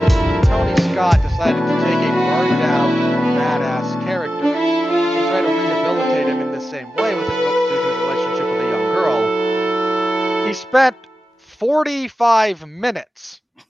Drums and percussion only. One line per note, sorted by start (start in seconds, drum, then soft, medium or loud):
0.07 kick loud
0.07 closed hi-hat loud
0.43 kick loud
0.43 shaker medium
0.77 snare loud
0.77 closed hi-hat medium
1.12 kick loud
1.12 shaker medium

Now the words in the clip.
Tony Scott decided to take a burned out badass character and try to rehabilitate him in the same way with his due to his relationship with a young girl, he spent 45 minutes